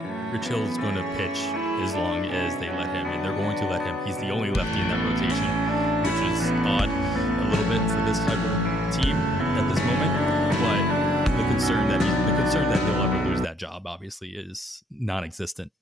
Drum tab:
CC |------|------|x-----|------|
HH |------|------|--x-x-|x-x-x-|
SD |------|------|------|--o-o-|
BD |------|------|o-----|o-----|

CC |------|------|
HH |x-x-x-|x-x-x-|
SD |--o-o-|--o-o-|
BD |o-----|o-----|